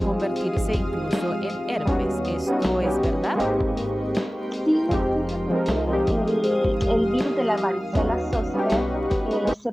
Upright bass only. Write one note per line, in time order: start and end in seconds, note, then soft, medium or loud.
0.74 1.07 F1 medium
1.88 2.40 D#2 loud
2.64 2.97 B1 medium
3.39 3.73 G#1 medium
3.78 4.11 G#1 medium
4.92 5.44 F1 medium
5.68 6.01 C2 medium
6.82 7.15 F1 medium
7.95 8.48 D#2 medium
8.71 9.04 B1 medium
9.47 9.55 G#1 medium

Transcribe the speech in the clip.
convertirse incluso en herpes. ¿Esto es verdad? Sí, fíjate que el, virus de la varicela zoster eh, se